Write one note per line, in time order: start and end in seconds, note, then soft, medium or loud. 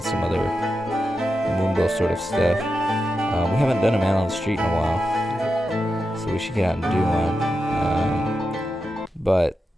0.03 0.57 A2 medium
0.03 0.32 E4 medium
0.03 0.31 E4 medium
0.03 0.33 A4 medium
0.03 0.32 B4 medium
0.03 0.31 E5 medium
0.03 0.33 G#5 medium
0.03 0.31 G#5 loud
0.30 0.76 B3 soft
0.30 0.77 E4 soft
0.30 0.47 E4 medium
0.30 0.77 G#4 medium
0.30 0.46 A4 medium
0.30 0.47 E5 medium
0.30 0.45 G#5 medium
0.34 0.86 E4 medium
0.34 0.87 G#5 medium
0.47 0.61 E4 soft
0.47 0.61 A4 soft
0.47 0.61 G#5 medium
0.59 1.15 A2 medium
0.59 0.88 E4 medium
0.59 0.90 B4 medium
0.59 0.88 E5 medium
0.59 0.89 G#5 medium
0.63 0.89 A4 medium
0.86 1.10 B3 medium
0.86 1.10 E4 medium
0.86 1.04 E4 medium
0.86 1.11 G#4 medium
0.86 1.03 A4 medium
0.86 1.03 E5 medium
0.86 1.03 G#5 medium
0.91 1.17 D4 medium
0.91 1.16 G5 loud
1.04 1.16 E4 soft
1.04 1.16 A4 soft
1.04 1.18 G#5 medium
1.16 1.72 A2 medium
1.16 1.71 C4 medium
1.16 1.45 E4 medium
1.16 1.46 A4 medium
1.16 1.45 C5 medium
1.16 1.45 E5 medium
1.16 1.71 E5 loud
1.16 1.46 A5 medium
1.43 1.90 C4 soft
1.43 1.90 E4 soft
1.43 1.60 E4 medium
1.43 1.90 A4 medium
1.43 1.59 C5 medium
1.43 1.60 E5 medium
1.43 1.59 A5 medium
1.60 1.74 E4 soft
1.60 1.74 C5 soft
1.60 1.74 A5 soft
1.73 2.28 E2 medium
1.73 2.14 A3 medium
1.73 2.02 E4 medium
1.73 2.03 A4 medium
1.73 2.02 C5 medium
1.73 2.15 D5 medium
1.73 2.01 E5 medium
1.73 2.03 A5 medium
2.01 2.24 C4 soft
2.01 2.25 E4 soft
2.01 2.17 E4 medium
2.01 2.25 A4 medium
2.01 2.17 C5 medium
2.01 2.17 E5 medium
2.01 2.17 A5 medium
2.18 2.32 E4 soft
2.18 2.32 C5 soft
2.18 2.31 A5 medium
2.30 2.85 A2 medium
2.30 2.59 G4 medium
2.30 2.60 A4 medium
2.30 2.60 B4 medium
2.30 2.63 D5 medium
2.30 2.59 D5 medium
2.30 2.60 G5 medium
2.34 2.63 G3 medium
2.58 3.04 B3 soft
2.58 3.04 D4 soft
2.58 3.17 D4 medium
2.58 3.05 G4 medium
2.58 2.74 G4 soft
2.58 2.74 A4 medium
2.58 2.74 D5 medium
2.58 2.73 G5 medium
2.58 3.17 A5 loud
2.74 2.87 G4 soft
2.74 2.88 A4 soft
2.74 2.88 G5 medium
2.88 3.43 A2 medium
2.88 3.16 G4 medium
2.88 3.17 A4 medium
2.88 3.16 B4 medium
2.88 3.15 D5 medium
2.88 3.17 G5 medium
3.14 3.38 B3 medium
3.14 3.38 D4 soft
3.14 3.46 D4 medium
3.14 3.38 G4 medium
3.14 3.31 G4 medium
3.14 3.30 D5 medium
3.18 3.31 A4 medium
3.18 3.29 G5 medium
3.18 3.46 G5 medium
3.31 3.45 G4 soft
3.31 3.43 A4 soft
3.31 3.45 G5 medium
3.44 3.99 A2 medium
3.44 4.30 C4 medium
3.44 3.72 E4 medium
3.44 3.73 A4 medium
3.44 3.73 C5 medium
3.44 4.29 E5 medium
3.44 3.72 E5 medium
3.44 3.73 A5 medium
3.73 4.19 C4 medium
3.73 3.87 E4 medium
3.73 4.19 E4 soft
3.73 4.19 A4 medium
3.73 3.86 C5 medium
3.73 3.87 E5 medium
3.73 3.86 A5 medium
3.87 4.00 E4 soft
3.87 4.00 C5 soft
3.87 4.00 A5 medium
4.01 4.56 E2 medium
4.01 4.28 E4 medium
4.01 4.29 A4 medium
4.01 4.29 C5 medium
4.01 4.28 E5 medium
4.01 4.29 A5 medium
4.28 4.51 C4 medium
4.28 4.52 E4 medium
4.28 4.43 E4 medium
4.28 4.52 A4 medium
4.28 4.42 C5 medium
4.28 4.43 E5 medium
4.28 4.42 A5 medium
4.43 4.57 E4 soft
4.43 4.56 C5 soft
4.43 4.57 A5 medium
4.56 5.12 A2 medium
4.56 4.84 E4 medium
4.56 4.83 E4 medium
4.56 4.85 A4 loud
4.56 4.86 B4 medium
4.56 4.83 E5 medium
4.56 4.81 G#5 loud
4.56 4.85 G#5 medium
4.81 5.30 B3 medium
4.81 5.37 E4 medium
4.81 5.31 E4 soft
4.81 4.99 E5 medium
4.81 4.87 A5 loud
4.86 5.00 E4 medium
4.86 5.31 G#4 medium
4.86 4.99 A4 medium
4.86 5.36 G#5 loud
4.86 4.98 G#5 medium
5.00 5.13 E4 soft
5.00 5.13 A4 soft
5.00 5.14 G#5 medium
5.13 5.69 A2 medium
5.13 5.40 E4 medium
5.13 5.41 A4 medium
5.13 5.42 B4 medium
5.13 5.40 E5 medium
5.13 5.41 G#5 medium
5.38 5.70 B3 medium
5.38 5.65 B3 medium
5.38 5.56 E4 medium
5.38 5.55 A4 medium
5.38 5.70 E5 medium
5.38 5.56 E5 soft
5.42 5.66 E4 soft
5.42 5.66 G#4 medium
5.42 5.54 G#5 medium
5.55 5.69 E4 soft
5.55 5.70 A4 medium
5.55 5.70 G#5 medium
5.68 6.26 A2 medium
5.68 6.26 E3 medium
5.68 5.98 E4 medium
5.68 5.98 A4 medium
5.68 5.73 B4 medium
5.68 5.99 C5 medium
5.68 5.97 E5 medium
5.68 5.98 A5 medium
5.72 6.27 A4 medium
5.99 6.45 A3 medium
5.99 6.46 C4 soft
5.99 6.13 E4 medium
5.99 6.45 E4 medium
5.99 6.13 A4 medium
5.99 6.13 E5 medium
5.99 6.13 A5 medium
6.14 6.26 E4 soft
6.14 6.27 A4 soft
6.14 6.27 A5 medium
6.27 6.84 E2 medium
6.27 6.54 E4 medium
6.27 6.54 A4 medium
6.27 6.56 C5 medium
6.27 6.54 E5 medium
6.27 6.55 A5 medium
6.55 6.78 A3 soft
6.55 6.79 C4 soft
6.55 6.69 E4 medium
6.55 6.79 E4 medium
6.55 6.68 A4 medium
6.55 6.69 E5 medium
6.55 6.68 A5 medium
6.69 6.82 E4 soft
6.69 6.82 A4 medium
6.69 6.83 A5 medium
6.82 7.39 A2 medium
6.82 7.36 D3 medium
6.82 7.11 G4 medium
6.82 7.12 A4 medium
6.82 7.11 B4 medium
6.82 7.11 D5 medium
6.82 7.36 G5 loud
6.82 7.11 G5 medium
7.12 7.58 G3 medium
7.12 7.58 B3 soft
7.12 7.58 D4 medium
7.12 7.27 G4 medium
7.12 7.26 A4 medium
7.12 7.26 D5 medium
7.12 7.25 G5 medium
7.26 7.40 G4 soft
7.26 7.40 A4 soft
7.26 7.41 G5 medium
7.39 7.96 A2 medium
7.39 8.78 D3 loud
7.39 7.68 G4 medium
7.39 7.69 A4 loud
7.39 7.69 B4 medium
7.39 7.67 D5 medium
7.39 7.69 G5 medium
7.39 8.77 G5 loud
7.39 7.43 G#5 medium
7.68 7.93 G3 medium
7.68 7.93 B3 soft
7.68 7.93 D4 medium
7.68 7.83 G4 medium
7.68 7.83 A4 medium
7.68 7.83 D5 medium
7.68 7.82 G5 medium
7.83 7.96 G4 soft
7.83 7.95 A4 medium
7.83 7.97 G5 medium
7.96 8.53 A2 medium
7.96 8.24 E4 medium
7.96 8.25 A4 medium
7.96 8.24 C5 medium
7.96 8.23 E5 medium
7.96 8.25 A5 loud
8.25 8.71 A3 medium
8.25 8.71 C4 soft
8.25 8.40 E4 medium
8.25 8.71 E4 medium
8.25 8.39 C5 medium
8.25 8.39 E5 medium
8.25 8.38 A5 medium
8.40 8.52 E4 medium
8.40 8.53 C5 medium
8.40 8.53 A5 medium
8.53 9.06 E2 medium
8.53 8.81 E4 medium
8.53 8.81 A4 loud
8.53 8.81 C5 medium
8.53 8.80 E5 medium
8.53 8.81 A5 loud
8.81 9.05 A3 medium
8.81 9.06 C4 medium
8.81 8.96 E4 medium
8.81 9.06 E4 medium
8.81 8.96 C5 medium
8.81 8.96 E5 medium
8.81 8.95 A5 medium
8.96 9.06 E4 soft
8.96 9.06 C5 soft
8.96 9.06 A5 medium